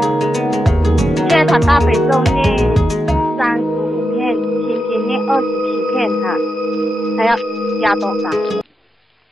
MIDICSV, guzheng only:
0, 0, Header, 1, 2, 480
1, 0, Start_track
1, 0, Key_signature, 5, "minor"
1, 0, Tempo, 638298
1, 497, Time_signature, 4, 2, 24, 8
1, 6478, End_track
2, 0, Start_track
2, 0, Title_t, "Guzheng"
2, 0, Program_c, 0, 107
2, 0, Note_on_c, 0, 51, 82
2, 0, Note_on_c, 0, 58, 82
2, 0, Note_on_c, 0, 61, 80
2, 16, Note_on_c, 0, 68, 108
2, 155, Note_on_c, 0, 56, 78
2, 258, Note_on_c, 0, 59, 77
2, 303, Note_off_c, 0, 58, 0
2, 387, Note_off_c, 0, 56, 0
2, 396, Note_on_c, 0, 56, 72
2, 489, Note_off_c, 0, 51, 0
2, 498, Note_on_c, 0, 51, 75
2, 535, Note_off_c, 0, 56, 0
2, 632, Note_off_c, 0, 68, 0
2, 635, Note_on_c, 0, 68, 83
2, 734, Note_off_c, 0, 61, 0
2, 737, Note_on_c, 0, 61, 73
2, 876, Note_on_c, 0, 54, 72
2, 967, Note_off_c, 0, 51, 0
2, 976, Note_on_c, 0, 51, 105
2, 1015, Note_off_c, 0, 54, 0
2, 1106, Note_off_c, 0, 51, 0
2, 1115, Note_on_c, 0, 51, 106
2, 1217, Note_on_c, 0, 58, 67
2, 1262, Note_off_c, 0, 59, 0
2, 1355, Note_on_c, 0, 56, 72
2, 1458, Note_on_c, 0, 66, 78
2, 1591, Note_off_c, 0, 68, 0
2, 1594, Note_on_c, 0, 68, 75
2, 1697, Note_on_c, 0, 63, 84
2, 1825, Note_off_c, 0, 56, 0
2, 1834, Note_on_c, 0, 56, 104
2, 1927, Note_off_c, 0, 56, 0
2, 1936, Note_on_c, 0, 56, 92
2, 2073, Note_off_c, 0, 68, 0
2, 2076, Note_on_c, 0, 68, 103
2, 2170, Note_off_c, 0, 56, 0
2, 2179, Note_on_c, 0, 56, 76
2, 2312, Note_off_c, 0, 63, 0
2, 2315, Note_on_c, 0, 63, 77
2, 2454, Note_off_c, 0, 51, 0
2, 2455, Note_off_c, 0, 56, 0
2, 2916, Note_off_c, 0, 61, 0
2, 3290, Note_off_c, 0, 66, 0
2, 3635, Note_off_c, 0, 58, 0
2, 3786, Note_off_c, 0, 68, 0
2, 4349, Note_off_c, 0, 63, 0
2, 6254, Note_on_c, 0, 56, 65
2, 6395, Note_on_c, 0, 68, 65
2, 6478, Note_off_c, 0, 56, 0
2, 6478, Note_off_c, 0, 68, 0
2, 6478, End_track
0, 0, End_of_file